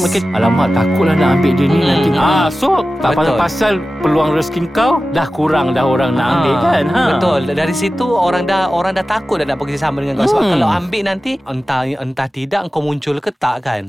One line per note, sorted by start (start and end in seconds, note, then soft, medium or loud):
0.00 2.44 F#2 medium
0.42 0.60 A#3 medium
0.67 1.04 C#4 medium
1.17 1.55 F4 medium
1.69 1.88 G#4 medium
1.96 2.15 G#4 medium
2.22 2.41 D#4 medium
2.49 5.28 C#2 medium
2.74 2.92 F4 medium
3.00 3.36 D#4 medium
3.50 3.86 C#4 medium
4.00 4.18 F4 medium
4.25 4.61 F4 medium
4.75 4.93 D#4 medium
5.01 5.19 C#4 medium
5.26 8.16 F#2 medium
5.52 5.70 F4 medium
5.78 6.15 D#4 medium
6.29 6.67 C#4 medium
6.81 7.01 F4 medium
7.09 7.49 F4 soft
7.64 7.84 D#4 medium
7.92 8.12 C#4 soft
8.20 11.82 C#2 medium
8.20 11.83 C#4 soft
8.25 11.87 F4 soft
8.25 11.90 G#4 soft
8.33 11.95 C#5 soft